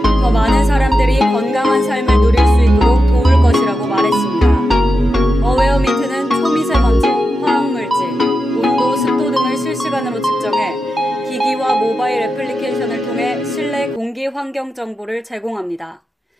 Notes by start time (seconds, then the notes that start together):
Already playing: G#4
0.04 G#1 G#3 C4 D#4 G#4 C5 C6
0.48 G#1 G#3 C4 D#4 G#4 A#5
0.92 G#1 A#5
1.21 G#3 C4 D#4 G#4 G#5
1.64 G#3 C4 D#4 G#4 C6
2.08 C2 G#3 C4 D#4 G#4 C6
2.37 C#2 C#3 B3 C#4 E4 G#4 C#5 G#5
2.67 G#3
2.81 B1 B3 C#4 E4 G#4 A#5
2.96 B3
3.25 D#2 E4 B5
3.54 B3 C#4 E4 G#4 C#6
3.83 E4
3.97 B3 C#4 E4 G#4 C#6
4.12 G#3 B5
4.41 C#2 B3 C#4 E4 G#4
4.70 F#1 A#3 C#4 F#4 A#4 A#5
5.14 F#1 A#3 C#4 F#4 A#4 C#6
5.58 F#1 A#5
5.87 A#3 C#4 F#4 A#4 D#6
6.30 A#3 C#4 F#4 A#4 C#6
6.45 D#6
6.74 A#1 A#3 C#4 F#4 A#4 C#6
7.03 B3 C#4 E4 G#4 C#5 G#5
7.47 B3 C#4 E4 G#4 A#5
7.91 B5
8.20 B3 C#4 E4 G#4 B5
8.63 B3 C#4 E4 G#4 G#5
8.78 B5
9.07 B3 C#4 E4 G#4
9.36 D#4 C5 C6
9.80 C#6
10.24 C6
10.53 A#5
10.97 G#5
11.40 G#5
11.69 B3 C#4 E4 G#4 C#5 G#5